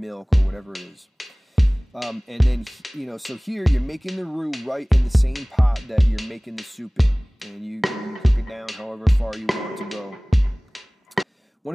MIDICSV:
0, 0, Header, 1, 2, 480
1, 0, Start_track
1, 0, Tempo, 833333
1, 191, Time_signature, 4, 2, 24, 8
1, 6469, End_track
2, 0, Start_track
2, 0, Title_t, "Drums"
2, 188, Note_on_c, 9, 36, 104
2, 194, Note_on_c, 9, 42, 75
2, 246, Note_off_c, 9, 36, 0
2, 252, Note_off_c, 9, 42, 0
2, 433, Note_on_c, 9, 42, 53
2, 491, Note_off_c, 9, 42, 0
2, 691, Note_on_c, 9, 42, 59
2, 749, Note_off_c, 9, 42, 0
2, 911, Note_on_c, 9, 36, 92
2, 918, Note_on_c, 9, 42, 64
2, 968, Note_off_c, 9, 36, 0
2, 976, Note_off_c, 9, 42, 0
2, 1164, Note_on_c, 9, 42, 72
2, 1222, Note_off_c, 9, 42, 0
2, 1383, Note_on_c, 9, 36, 81
2, 1394, Note_on_c, 9, 42, 60
2, 1441, Note_off_c, 9, 36, 0
2, 1452, Note_off_c, 9, 42, 0
2, 1536, Note_on_c, 9, 42, 44
2, 1594, Note_off_c, 9, 42, 0
2, 1640, Note_on_c, 9, 42, 75
2, 1698, Note_off_c, 9, 42, 0
2, 1873, Note_on_c, 9, 42, 62
2, 1930, Note_off_c, 9, 42, 0
2, 2109, Note_on_c, 9, 36, 99
2, 2114, Note_on_c, 9, 42, 80
2, 2167, Note_off_c, 9, 36, 0
2, 2172, Note_off_c, 9, 42, 0
2, 2352, Note_on_c, 9, 42, 52
2, 2410, Note_off_c, 9, 42, 0
2, 2612, Note_on_c, 9, 42, 70
2, 2669, Note_off_c, 9, 42, 0
2, 2832, Note_on_c, 9, 36, 81
2, 2840, Note_on_c, 9, 42, 63
2, 2889, Note_off_c, 9, 36, 0
2, 2898, Note_off_c, 9, 42, 0
2, 2965, Note_on_c, 9, 36, 83
2, 3022, Note_off_c, 9, 36, 0
2, 3085, Note_on_c, 9, 42, 77
2, 3142, Note_off_c, 9, 42, 0
2, 3218, Note_on_c, 9, 36, 88
2, 3276, Note_off_c, 9, 36, 0
2, 3317, Note_on_c, 9, 42, 53
2, 3375, Note_off_c, 9, 42, 0
2, 3446, Note_on_c, 9, 36, 87
2, 3459, Note_on_c, 9, 42, 41
2, 3503, Note_off_c, 9, 36, 0
2, 3516, Note_off_c, 9, 42, 0
2, 3562, Note_on_c, 9, 42, 73
2, 3620, Note_off_c, 9, 42, 0
2, 3792, Note_on_c, 9, 42, 64
2, 3849, Note_off_c, 9, 42, 0
2, 4029, Note_on_c, 9, 36, 96
2, 4034, Note_on_c, 9, 42, 91
2, 4087, Note_off_c, 9, 36, 0
2, 4091, Note_off_c, 9, 42, 0
2, 4271, Note_on_c, 9, 42, 53
2, 4329, Note_off_c, 9, 42, 0
2, 4514, Note_on_c, 9, 37, 89
2, 4529, Note_on_c, 9, 42, 63
2, 4572, Note_off_c, 9, 37, 0
2, 4587, Note_off_c, 9, 42, 0
2, 4751, Note_on_c, 9, 36, 84
2, 4758, Note_on_c, 9, 42, 62
2, 4809, Note_off_c, 9, 36, 0
2, 4816, Note_off_c, 9, 42, 0
2, 5003, Note_on_c, 9, 42, 82
2, 5060, Note_off_c, 9, 42, 0
2, 5224, Note_on_c, 9, 36, 92
2, 5235, Note_on_c, 9, 42, 62
2, 5281, Note_off_c, 9, 36, 0
2, 5292, Note_off_c, 9, 42, 0
2, 5374, Note_on_c, 9, 42, 42
2, 5432, Note_off_c, 9, 42, 0
2, 5467, Note_on_c, 9, 37, 106
2, 5478, Note_on_c, 9, 42, 78
2, 5524, Note_off_c, 9, 37, 0
2, 5536, Note_off_c, 9, 42, 0
2, 5710, Note_on_c, 9, 42, 66
2, 5768, Note_off_c, 9, 42, 0
2, 5949, Note_on_c, 9, 36, 104
2, 5954, Note_on_c, 9, 42, 86
2, 6006, Note_off_c, 9, 36, 0
2, 6011, Note_off_c, 9, 42, 0
2, 6193, Note_on_c, 9, 42, 55
2, 6250, Note_off_c, 9, 42, 0
2, 6437, Note_on_c, 9, 37, 89
2, 6469, Note_off_c, 9, 37, 0
2, 6469, End_track
0, 0, End_of_file